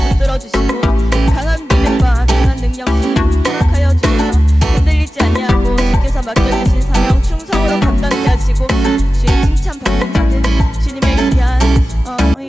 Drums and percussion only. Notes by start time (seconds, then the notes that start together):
0.11 kick, shaker
0.24 shaker
0.40 shaker
0.54 cross-stick, cabasa, shaker
0.69 cross-stick, shaker
0.83 kick, shaker
0.99 shaker
1.12 cross-stick, cabasa, shaker
1.28 kick, high woodblock, shaker
1.42 shaker
1.57 shaker
1.70 kick, cross-stick, cabasa, shaker
1.86 high woodblock, shaker
1.99 kick, shaker
2.15 shaker
2.29 cabasa, high woodblock, shaker
2.44 kick, shaker
2.58 shaker
2.74 shaker
2.87 cabasa, shaker
3.02 shaker
3.16 kick, shaker
3.32 shaker
3.45 cross-stick, cabasa, shaker
3.61 kick, high woodblock, shaker
3.75 shaker
3.90 shaker
4.03 kick, cross-stick, cabasa, shaker
4.19 high woodblock, shaker
4.32 shaker
4.48 shaker
4.62 kick, cabasa, high woodblock, shaker
4.77 kick, shaker
4.91 shaker
5.07 shaker
5.20 cross-stick, cabasa, shaker
5.35 cross-stick, shaker
5.49 kick, shaker
5.65 shaker
5.78 cross-stick, cabasa, shaker
5.94 kick, high woodblock, shaker
6.07 shaker
6.23 shaker
6.36 kick, cross-stick, cabasa, shaker
6.52 high woodblock, shaker
6.65 kick, shaker
6.81 shaker
6.95 cabasa, high woodblock, shaker
7.10 kick, shaker
7.24 shaker
7.39 shaker
7.53 cabasa, shaker
7.68 shaker
7.82 kick, shaker
7.98 shaker
8.11 cross-stick, cabasa, shaker
8.27 kick, high woodblock, shaker
8.41 shaker
8.55 shaker
8.69 kick, cross-stick, cabasa, shaker
8.85 high woodblock, shaker
8.98 shaker
9.14 shaker
9.28 kick, cabasa, high woodblock, shaker
9.43 kick, shaker
9.57 shaker
9.72 shaker
9.86 cross-stick, cabasa, shaker
10.01 cross-stick, shaker
10.15 kick, shaker
10.31 shaker
10.44 cross-stick, cabasa, shaker
10.60 kick, high woodblock, shaker
10.74 shaker
10.89 shaker
11.02 kick, cross-stick, cabasa, shaker
11.18 high woodblock, shaker
11.31 kick, shaker
11.47 shaker
11.61 cabasa, high woodblock, shaker
11.76 kick, shaker
11.90 shaker
12.06 shaker
12.19 cabasa, shaker